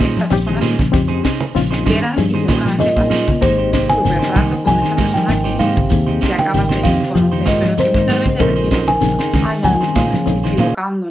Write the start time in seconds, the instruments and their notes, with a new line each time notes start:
Already playing: clean electric guitar D#3
0.00 fingered electric bass A#2, clean electric guitar C#4 D#4 G#4 C5, kick, closed hi-hat, shekere
0.16 clean electric guitar F3, snare, closed hi-hat, low conga, shekere
0.30 fingered electric bass A#1, reed electric piano C4 C#4 D#4 G4, closed hi-hat, high conga, shekere
0.47 clean electric guitar D#3 D#4 G#4 C5, closed hi-hat, shekere
0.61 fingered electric bass A#2, clean electric guitar C#4 D#4 G#4 C5, closed hi-hat, low conga, shekere
0.78 fingered electric bass A#1, clean electric guitar C#3, kick, snare, high conga, shekere
0.92 fingered electric bass F2, clean electric guitar C#3, reed electric piano C4 C#4 D#4 G4, kick, snare, closed hi-hat, shekere
1.08 clean electric guitar D#4 G#4 C5, closed hi-hat, high conga, shekere
1.24 clean electric guitar C3 C#4 D#4 G#4 C5, kick, snare, closed hi-hat, shekere
1.40 closed hi-hat, high conga, shekere
1.55 fingered electric bass A#1, clean electric guitar C#3, reed electric piano C4 C#4 D#4 F4, snare, closed hi-hat, shekere
1.71 clean electric guitar D#4 G#4 C5, snare, shekere
1.86 fingered electric bass G2, clean electric guitar D#3 C#4 D#4 G#4 C5, kick, open hi-hat, high conga, low conga, shekere
2.03 closed hi-hat, shekere
2.16 fingered electric bass G2, clean electric guitar F3, reed electric piano C4 C#4 D#4 G#4, closed hi-hat, shekere
2.34 clean electric guitar D#3 D#4 G#4 C5, shekere
2.48 fingered electric bass A#2, clean electric guitar C#4 D#4 G#4 C5, kick, snare, closed hi-hat, high conga, shekere
2.65 clean electric guitar F3, snare, closed hi-hat, low conga, shekere
2.79 trombone A#2, reed electric piano C4 C#4 D#4 G#4, kalimba D#5, closed hi-hat, high conga, shekere
2.96 fingered electric bass A#2, clean electric guitar D#4 G#4 C5, kick, shekere
3.10 clean electric guitar C#4 D#4 G#4 C5, snare, open hi-hat, low conga, shekere
3.28 clean electric guitar C#3, kick, high conga, shekere
3.41 fingered electric bass G#1, trombone G#2, clean electric guitar D#3 A#3 D#4 C5, reed electric piano A#3 C4 G4, kalimba C5, muted clean electric guitar stroke, kick, closed hi-hat, shekere
3.58 clean electric guitar D#4 G4 C5, closed hi-hat, shekere
3.72 clean electric guitar C3 A#3 D#4 G4 C5, kick, snare, closed hi-hat, shekere
3.89 trombone D#3, kalimba G#5, closed hi-hat, high conga, shekere
4.03 fingered electric bass G#1, clean electric guitar C#3, reed electric piano G3 A#3 C4, snare, closed hi-hat, shekere
4.19 clean electric guitar D#4 G4 C5, snare, closed hi-hat, shekere
4.34 fingered electric bass C2, clean electric guitar D#3 A#3 D#4 G4 C5, kick, closed hi-hat, high conga, low conga, shekere
4.52 muted fingered electric bass stroke, high conga, shekere
4.66 fingered electric bass C2, trombone D#3, clean electric guitar F3, reed electric piano A#3 C4 G#4, kalimba G#5, closed hi-hat, shekere
4.82 clean electric guitar D#3 D#4 G4 C5, snare, closed hi-hat, shekere
4.97 fingered electric bass G#2, clean electric guitar A#3 D#4 G4 C5, kick, closed hi-hat, high conga, shekere
5.14 trombone D#3, clean electric guitar F3, kalimba G5, snare, closed hi-hat, low conga, shekere
5.28 fingered electric bass G#1, reed electric piano A#3 C4 D#4, snare, closed hi-hat, high conga, shekere
5.44 clean electric guitar D#3 D#4 G4 C5, closed hi-hat, shekere
5.59 fingered electric bass G#2, trombone C3, clean electric guitar A#3 D#4 G4 C5, kalimba F5, closed hi-hat, low conga, shekere
5.76 fingered electric bass G#1, clean electric guitar C#3, kick, high conga, shekere
5.89 fingered electric bass D#2, clean electric guitar D#3, reed electric piano A#3 C4 G#4, kick, closed hi-hat, shekere
6.06 clean electric guitar D#4 G4 C5, closed hi-hat, high conga, shekere
6.21 clean electric guitar A#3 D#4 G4 C5, muted clean electric guitar stroke, kick, snare, closed hi-hat, shekere
6.38 trombone D#3, kalimba G5, closed hi-hat, high conga, shekere
6.53 fingered electric bass G#1, clean electric guitar C#3, reed electric piano A#3 C4 G4, snare, closed hi-hat, shekere
6.69 clean electric guitar D#4 G4 C5, snare, high conga, shekere
6.83 fingered electric bass F2, trombone C3, clean electric guitar D#3 A#3 D#4 G4 C5, kalimba F5, kick, open hi-hat, high conga, low conga, shekere
7.00 snare, closed hi-hat, high conga, shekere
7.15 fingered electric bass F2, clean electric guitar F3, reed electric piano A#3 C4 F4, closed hi-hat, shekere
7.32 clean electric guitar D#3 D#4 G4 C5, shekere
7.46 fingered electric bass G#2, trombone A#2, clean electric guitar A#3 D#4 G4 C5, kalimba D#5, kick, snare, closed hi-hat, high conga, shekere
7.62 clean electric guitar F3, snare, closed hi-hat, low conga, shekere
7.77 trombone G#2, reed electric piano A#3 C4 A#4, kalimba C5, snare, closed hi-hat, high conga, shekere
7.94 fingered electric bass G#2, clean electric guitar D#3 D#4 C5, muted clean electric guitar stroke, kick, snare, shekere
8.08 clean electric guitar A#3 D#4 G4 C5, snare, open hi-hat, low conga, shekere
8.26 clean electric guitar C#3, kick, high conga, shekere
8.39 fingered electric bass A#1, trombone F2, clean electric guitar C#3 C#4 D#4 C5, reed electric piano C4 C#4 D#4 G#4, kalimba A#4, muted clean electric guitar stroke, kick, closed hi-hat, shekere
8.56 clean electric guitar D#4 G#4 C5, closed hi-hat, shekere
8.71 clean electric guitar C#4 D#4 G#4 C5, kick, snare, closed hi-hat, shekere
8.87 trombone D#3, kalimba G#5, closed hi-hat, high conga, shekere
9.00 fingered electric bass A#1, clean electric guitar C#3, reed electric piano C4 C#4 D#4 G#4, snare, closed hi-hat, shekere
9.18 clean electric guitar D#4 G#4 C5, snare, closed hi-hat, shekere
9.33 fingered electric bass C#2, clean electric guitar D#3 C#4 D#4 G#4, muted clean electric guitar stroke, kick, snare, closed hi-hat, high conga, low conga, shekere
9.49 muted fingered electric bass stroke, shekere
9.63 fingered electric bass C#2, trombone D#3, clean electric guitar F3, reed electric piano G3 C4 C#4 D#4, kalimba G#5, closed hi-hat, shekere
9.81 clean electric guitar D#3 D#4 G#4 C5, muted fingered electric bass stroke, snare, closed hi-hat, shekere
9.95 fingered electric bass A#2, trombone C#3, clean electric guitar D#4 G#4 C5, kalimba F5, kick, snare, closed hi-hat, high conga, shekere
10.12 clean electric guitar F3, snare, closed hi-hat, low conga, shekere
10.26 fingered electric bass A#1, reed electric piano C4 C#4 D#4 G#4, closed hi-hat, high conga, shekere
10.43 clean electric guitar D#3 D#4 G#4 C5, snare, closed hi-hat, shekere
10.57 fingered electric bass A#2, trombone C#3, clean electric guitar C#4 D#4 G#4 C5, kalimba F5, closed hi-hat, low conga, shekere